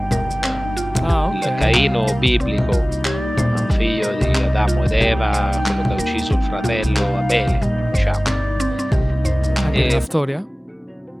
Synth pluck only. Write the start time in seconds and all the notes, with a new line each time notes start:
Already playing: G3
0.12 A#4
0.45 C4
0.77 F4
1.10 G4
1.42 C5
1.75 G3
2.08 A#4
2.40 C4
2.72 F4
3.05 G4
3.38 C5
3.70 G3
4.02 A#4
4.35 C4
4.68 F4
5.01 G4
5.33 C5
5.66 G3
5.98 A#4
6.32 C4
6.64 F4
6.96 G4
7.29 C5
7.62 G3
7.95 C5
8.27 C4
8.60 C4
8.79 C4
8.92 G4
9.25 C5
9.57 G3
9.90 A#4